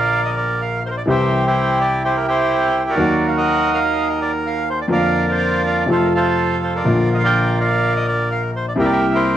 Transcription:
Already playing: A#1 A#2 D3 F3 A#3 F4 A#4 D5 F5
0.25 D#5
0.37 D5
0.62 F5
0.86 A#4 C5
0.91 C5
0.98 D5
1.06 C2 C3 E3 G3 C4 G4 C5
1.10 G4 E5
1.46 E4 G4 C5
1.81 D5
2.04 E4 G4 C5
2.17 A#4
2.28 E4 G4 C5
2.79 C5
2.89 F#4 A#4 D5
2.95 D#2 D#3 F#3 A#3
2.99 F#4
3.28 F5
3.37 A#4 D#5 F#5
3.73 A#4 F5
4.09 D#5
4.22 D5
4.47 F5
4.70 C5
4.82 D5
4.88 F2 D3 F3 A#3 F4
4.92 A#4 D5 F5
5.29 F4 C5
5.67 D5
5.86 F2 C3 F3 A3
5.90 F4 A4 C5
6.05 A#4
6.15 F4 A4 C5
6.64 C5
6.75 F4 A#4 D5
6.84 A#1 A#2 D3 F3 A#3 F4
7.15 D#5
7.20 F5
7.24 A#4 D5 G5
7.61 A#4 D5 F5
7.96 D#5
8.08 D5
8.32 F5
8.56 C5
8.68 D5
8.76 C2 C3 G3 A#3 G4
8.80 E4 A#4 E5
8.85 D5
8.92 E5
9.14 E4 G4 C5

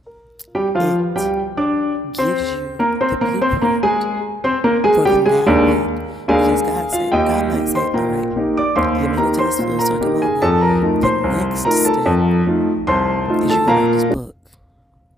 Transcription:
0.55 G3 G4 G5
0.75 F3 F4 F5
1.16 G3 G4 G5
1.57 D4 D5 D6
2.18 C4 C5 C6
2.79 A#3 A#4 A#5
3.01 C4 C5 C6
3.21 A#3 A#4 A#5
3.41 C4 C5 C6
3.62 A#3 A#4 A#5
3.83 G#3 G#4 G#5
4.44 C4 C5 C6
4.64 A#3 A#4 A#5
4.84 G#3 G#4 G#5
5.05 G3 G4 G5
5.25 G#3 G#4 G#5
5.46 D#2 G#3 D4 A#4
6.28 D#2 G#3 D4 G#4 A#4 F5 G#5
6.92 F4 F5
7.12 D#2 G4 D#5 G5
7.53 A#3 D#4 G4
7.75 C5 C6
7.94 A#2 A#4 G5 A#5
8.36 A#3 D#4 G4
8.57 D5 D6
8.76 D#2 C5 C6
9.17 A#3 D#4 G4 A#4 A#5
9.39 C5 C6
9.59 A#2
9.79 A#4 A#5
10.01 A#3 D#4 G4
10.22 G#4 G#5
10.42 F2 A4 A5
10.61 A#4 A#5
10.83 A3 D#4 F4
11.03 C5 C6
11.24 C2
11.65 A3 D#4 F4 A#4 A#5
11.85 A4 A5
12.06 F2
12.47 A3 D#4 F4
12.87 C2 C5 A5 C6
13.28 A3 D#4 F4
13.50 A4 A5
13.68 A#2 A#4 F5 A#5
14.10 G#3 D4 F4

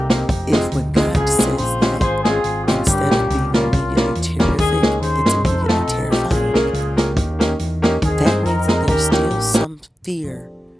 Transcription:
Already playing: C2 A#3 D#4 G4
0.10 A#3 C4 D#4 G4 A#4, snare, closed hi-hat
0.29 F1, kick, closed hi-hat
0.52 G#3 C4 D#4 F4 G#4, snare, closed hi-hat
0.72 D2, closed hi-hat
0.95 G#3 C4 D#4 F4 G#4, snare, closed hi-hat
1.14 C#2 C#3 C4 F4 G#4, kick, closed hi-hat
1.38 C2 G#3 C4 C#4 F4 G#4, snare, closed hi-hat
1.58 A#1 F4 G#4 C5, closed hi-hat
1.82 G#3 C4 C#4 F4 G4, snare, closed hi-hat
2.00 G#1 F4 G#4 C5, kick, closed hi-hat
2.23 G#3 C4 C#4 F4 G#4, snare, closed hi-hat
2.44 G#1, closed hi-hat
2.65 G#3 C4 C#4 F4 G4, snare, closed hi-hat
2.85 G1 G2 A#3 C#4 G4, kick, closed hi-hat
3.10 A#1 G3 A#3 C#4 F4 G4, snare, closed hi-hat
3.30 C#2, closed hi-hat
3.53 G3 A#3 C#4 F4 A#4, snare, closed hi-hat
3.73 C2, kick, closed hi-hat
3.97 G3 A#3 C#4 F4 A#4, snare, closed hi-hat
4.15 E2, closed hi-hat
4.39 G3 A#3 C#4 F4 A#4, snare, closed hi-hat
4.59 D#2 D#3 C#4 G#4, kick, closed hi-hat
4.82 C#2 G#3 A#3 C#4 D#4 G#4, snare, closed hi-hat
5.01 D#2 G#4 C5, closed hi-hat
5.25 G2 G#3 A#3 C#4 D#4 G#4, snare, closed hi-hat
5.44 F2 D#4 A4 C5, kick, closed hi-hat
5.67 A3 C4 D#4 F4 A4, snare, closed hi-hat
5.87 B1, closed hi-hat
6.10 A3 C4 D#4 F4 G4, snare, closed hi-hat
6.31 A#1 A#2 C#4 F4 G#4, kick, closed hi-hat
6.54 C2 A#3 C#4 F4 G#4 A#4, snare, closed hi-hat
6.73 C#2, closed hi-hat
6.97 A#3 C#4 F4 G4 G#4 A#4, snare, closed hi-hat
7.17 D#2 D#3, kick, closed hi-hat
7.39 A#3 C#4 D#4 G4 A#4, snare, closed hi-hat
7.59 E2, closed hi-hat
7.82 A#3 C#4 D#4 G4 A#4, snare, closed hi-hat
8.02 D#2 D#3 C4 D#4 G#4, kick, closed hi-hat
8.25 G2 G#3 C4 D#4 G#4 C5, snare, closed hi-hat
8.44 F2 D#4 A#4, closed hi-hat
8.68 G#3 C4 D#4 G#4 D#5, snare, closed hi-hat
8.88 D#2 D#3 C#4 G4 A#4, kick, closed hi-hat
9.11 A#3 C#4 D#4 G4 A#4, snare, closed hi-hat
9.30 A1, closed hi-hat
9.54 A#3 C#4 D#4 G4 A#4, snare, closed hi-hat

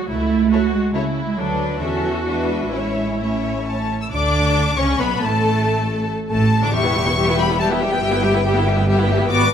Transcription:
0.09 C#2 A3 E4
0.52 E4 F#4 A4 C#5
0.74 G#3
0.95 C#3 E4 A4 C#5
1.27 G#3
1.37 D2 F#3 D4 A4 B4
1.80 E2 D3 C#4 F#4 A4 E5
2.03 E3
2.25 G#3 D4 B4 E5
2.71 A1 G#3 C#4 E4 C#5 E5
3.20 A3 C#4 C#5 E5
3.66 A5
4.00 E6
4.11 D2 D3 D4 D5 D6
4.77 C#2 C#3 C#4 C#5 C#6
4.99 B1 B2 B3 B4 B5
5.22 A1 A2 A3 A4 A5
6.30 A1 A2 A3 A4 A5
6.63 D3 D4 D5 D6
6.73 E1 E2 G3 G4 E5 C#6
6.84 B3 E4 B4 G5
6.95 G3 G4 E5
7.06 B3 E4 B4 G5
7.17 G3 G4 E5
7.28 B3 E4 B4 G5
7.38 G3 G4 E5 B5
7.49 B3 E4 B4 G5
7.59 G3 G4 E5 A5
7.70 B3 E4 B4 G5
7.81 G3 G4 E5 G5
7.91 B3 E4 B4 G5
8.02 G1 G2 G3 G4 E5
8.12 B3 E4 B4 G5
8.24 G3 G4 E5
8.34 B3 E4 B4 G5
8.45 G3 G4 E5
8.56 B3 E4 B4 G5
8.66 G3 G4 E5
8.77 B3 E4 B4 G5
8.87 G3 G4 E5
8.98 B3 E4 B4 G5
9.09 G3 G4 E5
9.19 B3 E4 B4 G5
9.29 G#1 G#2 B3 F#4 B4 D5 D6

